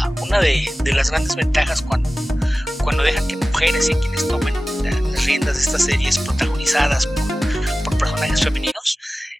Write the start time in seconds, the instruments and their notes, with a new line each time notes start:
Already playing: analog synth bass A#2, analog synth pad C#3 A#3 C4
0.05 synth pluck F4, closed hi-hat
0.17 synth pluck D#5, open hi-hat
0.30 analog synth bass G#1, closed hi-hat
0.42 synth pluck D#4, kick, closed hi-hat
0.55 synth pluck D#3, closed hi-hat
0.67 synth pluck A#4, open hi-hat
0.80 analog synth bass A#1, synth pluck D#4, closed hi-hat
0.92 synth pluck D#4, kick, closed hi-hat
1.17 analog synth bass A#1, synth pluck D#4, open hi-hat
1.30 synth pluck F4, closed hi-hat
1.42 synth pluck D#4, kick, closed hi-hat
1.55 analog synth bass A#1, synth pluck F4, closed hi-hat
1.67 synth pluck D#5, open hi-hat
1.80 closed hi-hat
1.92 analog synth bass A#2, synth pluck D#4, kick, closed hi-hat
2.05 synth pluck D#3, open hi-hat
2.17 synth pluck D#4, open hi-hat
2.30 analog synth bass G#1, synth pluck D#4, closed hi-hat
2.42 synth pluck D#4, kick, closed hi-hat
2.55 closed hi-hat
2.67 synth pluck A#4, open hi-hat
2.80 analog synth bass F#1, synth pluck F4, closed hi-hat
2.91 analog synth pad F#3 C#4, synth pluck D#4, digital synth lead A#4, kick, closed hi-hat, tambourine
3.05 synth pluck F#4, tambourine
3.16 analog synth bass F#1, synth pluck D#5, open hi-hat, tambourine
3.30 closed hi-hat, tambourine
3.42 synth pluck D#4, kick, snare, closed hi-hat, tambourine
3.55 analog synth bass F#1, synth pluck D#3, closed hi-hat
3.67 digital synth lead A#4, synth pluck A#4, open hi-hat, tambourine
3.80 synth pluck D#4, closed hi-hat, tambourine
3.92 analog synth bass F#2, synth pluck D#4, kick, closed hi-hat, tambourine
4.04 closed hi-hat, tambourine
4.17 synth pluck D#4, open hi-hat, tambourine
4.30 analog synth bass C#2, synth pluck F4, closed hi-hat, tambourine
4.42 synth pluck D#4, digital synth lead G#4, kick, snare, closed hi-hat, tambourine
4.55 synth pluck F#4, closed hi-hat, tambourine
4.67 synth pluck D#5, open hi-hat, tambourine
4.79 analog synth bass F#1, closed hi-hat, tambourine
4.92 synth pluck D#4, digital synth lead F#4, kick, closed hi-hat, tambourine
5.05 synth pluck D#3, tambourine
5.15 analog synth bass F#1, synth pluck A#4, open hi-hat, tambourine
5.29 synth pluck D#4, closed hi-hat, tambourine
5.42 synth pluck D#4, kick, snare, closed hi-hat, tambourine
5.55 analog synth bass F#1, closed hi-hat
5.66 synth pluck D#4, open hi-hat, tambourine
5.80 synth pluck F4, closed hi-hat, tambourine
5.92 analog synth bass F#2, synth pluck D#4, kick, closed hi-hat, tambourine
6.05 synth pluck F#4, open hi-hat, tambourine
6.17 synth pluck D#5, open hi-hat, tambourine
6.30 analog synth bass C#2, closed hi-hat, tambourine
6.42 synth pluck D#4, digital synth lead A#4, kick, snare, closed hi-hat, tambourine
6.54 synth pluck D#3, closed hi-hat, tambourine
6.67 synth pluck A#4, open hi-hat, tambourine
6.80 analog synth bass G#1, synth pluck D#4, closed hi-hat, tambourine
6.92 analog synth pad D#3 G#3 C4, synth pluck D#4, digital synth lead C5, kick, closed hi-hat, tambourine
7.05 tambourine
7.16 analog synth bass G#1, synth pluck D#4, open hi-hat, tambourine
7.30 synth pluck F4, closed hi-hat, tambourine
7.42 synth pluck D#4, kick, snare, closed hi-hat, tambourine
7.54 analog synth bass G#1, synth pluck F#4, closed hi-hat
7.66 synth pluck D#5, digital synth lead F5, open hi-hat, tambourine
7.80 closed hi-hat, tambourine
7.91 analog synth bass G#2, synth pluck D#4, digital synth lead D#5, kick, closed hi-hat, tambourine
8.05 synth pluck D#3, closed hi-hat, tambourine
8.17 synth pluck A#4, open hi-hat, tambourine
8.30 analog synth bass F#1, synth pluck D#4, closed hi-hat, tambourine
8.42 synth pluck D#4, kick, snare, closed hi-hat, tambourine
8.54 closed hi-hat, tambourine
8.67 synth pluck D#4, digital synth lead C5, open hi-hat, tambourine